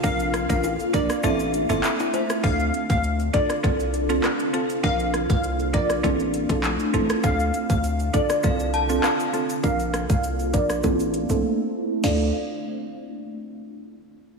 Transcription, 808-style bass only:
\new Staff \with { instrumentName = "808-style bass" } { \clef bass \time 4/4 \key d \minor \tempo 4 = 100 bes,,8. a,,8 r16 bes,,16 r16 a,,8. g,,16 r4 | d,8 r16 d,8. r8 c,4 r4 | bes,,8. c,8. bes,,8 a,,8. bes,,8 r16 a,,16 r16 | d,8 r16 d,8. r8 c,4 r4 |
bes,,8. c,8. bes,,8 a,,8. bes,,16 r4 | d,8 r2. r8 | }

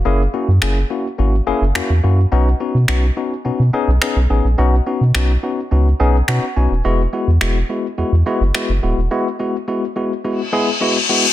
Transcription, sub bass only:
\new Staff \with { instrumentName = "Sub bass" } { \clef bass \time 4/4 \key b \major \tempo 4 = 106 fis,,8 r16 fis,16 fis,,8 r8 gis,,8 fis,,16 fis,,16 e,16 e,16 fis,8 | b,,8 r16 b,16 b,,8 r8 b,16 b,16 r16 b,,16 r16 b,,16 a,,16 ais,,16 | b,,8 r16 b,16 b,,8 r8 cis,8 b,,8 b,16 r16 b,,16 dis,,16 | e,,8 r16 e,16 e,,8 r8 e,16 e,16 r16 fis,,16 r16 fis,,16 d,,16 dis,,16 |
r1 | }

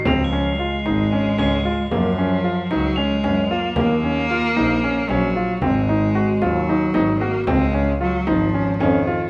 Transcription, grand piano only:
\new Staff \with { instrumentName = "Grand piano" } { \time 7/8 \key des \major \tempo 4 = 113 c'8 des'8 f'8 ees'8 des'8 des'8 f'8 | bes8 des'8 f'8 ees'8 des'8 des'8 f'8 | bes8 des'8 f'8 ees'8 des'8 des'8 f'8 | c'8 ees'8 ges'8 f'8 ees'8 ees'8 ges'8 |
c'8 des'8 f'8 ees'8 des'8 des'8 f'8 | }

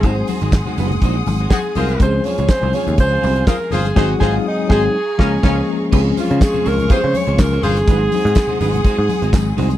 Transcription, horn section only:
\new Staff \with { instrumentName = "Horn section" } { \time 4/4 \key des \major \tempo 4 = 123 <c' ees' aes'>16 r2 r8. <ges' aes' c''>16 r16 <f' aes' c''>8~ | <f' aes' c''>16 r2 r8. <f' aes' c''>16 r16 <f' aes' c''>8 | <aes' c''>8 <aes' c''>8 r8 <aes' c''>8 r8 <des' f' bes'>8 <des' f' bes'>8 r8 | r2 <f' aes' c''>16 r4 r16 <f' aes' c''>8 |
r1 | }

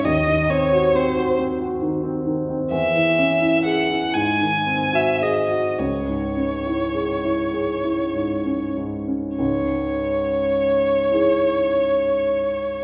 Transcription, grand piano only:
\new Staff \with { instrumentName = "Grand piano" } { \time 6/8 \key cis \minor \tempo 4. = 35 << { r2. | r2. | r2. | r4. <e' gis' cis''>4. | } \\ { ees,16 ees16 c'16 ges'16 c'16 ges'16 c'16 ges'16 ees16 c'16 ees16 c'16 | e,16 e16 cis'16 e'16 gis'16 e'16 gis,16 dis16 bis16 fis'16 gis'16 fis'16 | cis,16 gis,16 cis'16 e'16 gis'16 e'16 gis'16 e'16 gis,16 cis'16 gis,16 cis'16 | <cis, gis,>2. | } >> }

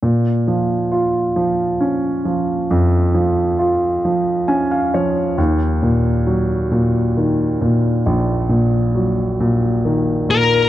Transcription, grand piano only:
<<
  \new Staff \with { instrumentName = "Grand piano" } { \time 6/8 \key bes \minor \tempo 4. = 45 r2. | r2 aes''16 f''16 des''8 | r2. | r2. | }
  \new Staff \with { instrumentName = "Grand piano" } { \clef bass \time 6/8 \key bes \minor bes,8 f8 f'8 f8 des'8 f8 | f,8 f8 f'8 f8 des'8 f8 | ees,8 bes,8 ges8 bes,8 ees8 bes,8 | bes,,8 bes,8 ges8 bes,8 ees8 bes,8 | }
>>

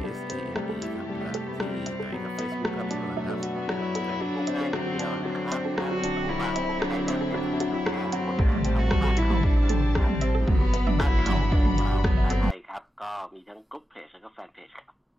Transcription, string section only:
\new Staff \with { instrumentName = "String section" } { \time 4/4 \key a \dorian \tempo 4 = 115 << { g'1 | fis'1~ | fis'1 | e'1 |
a''1 | b''1 | } \\ { <c a>1 | b,1 | <d c'>1~ | <d c'>1 |
<g c''>1 | fis''1 | } >> }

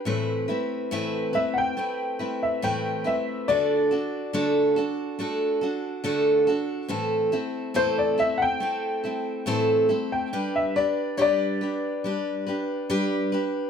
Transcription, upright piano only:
\new Staff \with { instrumentName = "Upright piano" } { \time 4/4 \key a \dorian \tempo 4 = 70 r4. e''16 <fis'' g''>4 e''16 g''8 e''8 | d''2 r2 | r4 c''16 d''16 e''16 <fis'' g''>2 g''16~ | g''16 e''16 d''8 <cis'' d''>2 r4 | }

